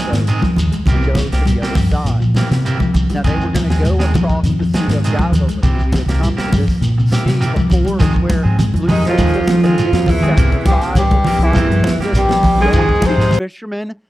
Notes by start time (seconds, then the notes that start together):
Already playing: D#3
0.00 G#3 C4 G#4
0.12 G#2 D#3, muted clean electric guitar stroke, snare, closed hi-hat, shekere
0.27 D#3 G#3 C4 G#4, closed hi-hat, shekere
0.42 F3, muted clean electric guitar stroke, kick, snare, high conga, shekere
0.56 D#2, muted clean electric guitar stroke, closed hi-hat, low conga, shekere
0.72 G#3, muted clean electric guitar stroke, closed hi-hat, shekere
0.86 C2 C3 E3 A#3 C4 G4, kick, closed hi-hat, low conga, shekere
1.03 shekere
1.15 E3, muted clean electric guitar stroke, kick, snare, closed hi-hat, high conga, low conga, shekere
1.32 C2 A#3 C4 G4, snare, closed hi-hat, shekere
1.46 G3, muted clean electric guitar stroke, closed hi-hat, high conga, shekere
1.61 E3 A#3 C4 G4, muted fingered electric bass stroke, snare, shekere
1.75 G2 F3, muted clean electric guitar stroke, kick, open hi-hat, high conga, low conga, shekere
1.91 muted fingered electric bass stroke, kick, shekere
2.05 A#2 E3, closed hi-hat, shekere
2.20 F3, muted clean electric guitar stroke, shekere
2.35 E3 A#3 C4 G4, snare, closed hi-hat, high conga, shekere
2.50 C3 E3, muted clean electric guitar stroke, snare, closed hi-hat, shekere
2.65 E3 A#3 C4 G4, closed hi-hat, shekere
2.80 F3, muted clean electric guitar stroke, kick, high conga, shekere
2.94 C2, muted clean electric guitar stroke, kick, closed hi-hat, low conga, shekere
3.10 G3, muted clean electric guitar stroke, closed hi-hat, high conga, shekere
3.24 F2 D#3 G#3 C4 G#4, kick, closed hi-hat, shekere
3.41 shekere
3.53 F3, muted clean electric guitar stroke, kick, snare, closed hi-hat, high conga, low conga, shekere
3.68 D#2 G#3 C4 G#4, snare, shekere
3.83 G#3, muted clean electric guitar stroke, closed hi-hat, high conga, shekere
3.99 D#3 G#3 C4 G#4, snare, shekere
4.14 F2 F3, muted clean electric guitar stroke, kick, closed hi-hat, high conga, low conga, shekere
4.29 kick, shekere
4.43 F2 D#3, closed hi-hat, shekere
4.59 F3, muted clean electric guitar stroke, shekere
4.73 D#3 G#3 C4 G#4, muted fingered electric bass stroke, snare, closed hi-hat, high conga, shekere
4.88 G#2 D#3, muted clean electric guitar stroke, snare, closed hi-hat
4.92 shekere
5.04 D#3 G#3 C4 G#4, closed hi-hat, shekere
5.19 F3, muted clean electric guitar stroke, kick, high conga, shekere
5.32 D#2, muted clean electric guitar stroke, closed hi-hat, low conga, shekere
5.48 G#3, muted clean electric guitar stroke, closed hi-hat, shekere
5.63 C2 C3 E3 C4 G4, muted clean electric guitar stroke, kick, closed hi-hat, low conga, shekere
5.79 shekere
5.92 E3, muted clean electric guitar stroke, kick, snare, closed hi-hat, high conga, low conga, shekere
6.06 C2 A#3 C4 G4, snare, closed hi-hat, high conga, shekere
6.23 G3, muted clean electric guitar stroke, closed hi-hat, high conga, shekere
6.37 E3 A#3 C4 G4, muted fingered electric bass stroke, snare, shekere
6.52 G2 F3, muted clean electric guitar stroke, kick, open hi-hat, high conga, low conga, shekere
6.68 muted fingered electric bass stroke, kick, shekere
6.81 A#2 E3, closed hi-hat, shekere
6.98 C3, muted clean electric guitar stroke, shekere
7.12 E3 A#3 G4, snare, closed hi-hat, high conga, shekere
7.25 C3 E3, muted clean electric guitar stroke, snare, closed hi-hat, shekere
7.40 E3 A#3 C4 G4, closed hi-hat, shekere
7.54 F3, muted clean electric guitar stroke, kick, high conga, shekere
7.70 C2, muted clean electric guitar stroke, kick, closed hi-hat, low conga, shekere
7.85 G3, muted clean electric guitar stroke, closed hi-hat, high conga, shekere
7.99 F2 D#3 G#3 C4 G#4, kick, snare, closed hi-hat, high conga, low conga, shekere
8.15 muted clean electric guitar stroke, kick
8.29 F3, muted clean electric guitar stroke, kick, snare, closed hi-hat, high conga, shekere
8.43 G#2 G#3 C4 G#4
8.59 G#3, muted clean electric guitar stroke, closed hi-hat, high conga, low conga, shekere
8.74 F2, closed hi-hat, high conga
8.87 D#2 D#3 F3 G#3 D#4 G#4, muted clean electric guitar stroke, open hi-hat, high conga, low conga, shekere
8.92 D#3
9.03 F2 F3, muted clean electric guitar stroke, snare, closed hi-hat
9.09 F4
9.17 D#2 D#3 G#3 C4 G#4, kick, closed hi-hat, high conga, shekere
9.34 F3, muted clean electric guitar stroke, closed hi-hat
9.48 F3, muted clean electric guitar stroke, snare, closed hi-hat, high conga, shekere
9.63 F2 D#3 F3 G#3 C4 F4 G#4, snare, closed hi-hat
9.78 closed hi-hat, high conga, shekere
9.93 F2 F3, muted clean electric guitar stroke, snare, closed hi-hat
10.06 E2 E3 E4, muted clean electric guitar stroke, kick, open hi-hat, low conga, shekere
10.21 D#3 G#3 C4 G#4, closed hi-hat
10.36 C2 C3 E3 A#3 C4 G4, kick, closed hi-hat, high conga, shekere
10.52 muted clean electric guitar stroke, kick, closed hi-hat
10.66 C2 G2 E3 G3 G4, muted clean electric guitar stroke, kick, snare, closed hi-hat, high conga, shekere
10.80 A#3 C4 G4, muted fingered electric bass stroke, snare, closed hi-hat
10.95 C2 G2 G3 G4, muted clean electric guitar stroke, closed hi-hat, high conga, low conga, shekere
10.99 G3
11.11 kick, closed hi-hat, high conga
11.24 E3 F3 A#3 C4 G4, open hi-hat, low conga, shekere
11.38 C2, muted clean electric guitar stroke, closed hi-hat
11.43 E2 E3 E4
11.53 E3 A#3 C4 G4, kick, closed hi-hat, high conga, shekere
11.68 G2 F3, muted clean electric guitar stroke, closed hi-hat
11.84 muted clean electric guitar stroke, snare, closed hi-hat, high conga, shekere
11.98 E3 A#3 C4 G4, muted fingered electric bass stroke, closed hi-hat
12.03 snare
12.13 A#1 G2 G3, closed hi-hat, high conga, shekere
12.18 G4
12.29 F3, muted clean electric guitar stroke, snare, high conga
12.43 A#1, muted clean electric guitar stroke, kick, open hi-hat, low conga, shekere
12.59 G#2 G3 G#3 A#3 C4 G4 G#4
12.73 F2 D#3 G#3 C4 G#4, kick, closed hi-hat, high conga, low conga, shekere
12.89 muted clean electric guitar stroke, kick
13.02 C3 F3, muted clean electric guitar stroke, kick, snare, closed hi-hat, high conga, shekere
13.06 C4 C5
13.18 G#2 G#3 G#4, snare
13.31 G#3, muted clean electric guitar stroke, closed hi-hat, high conga, low conga, shekere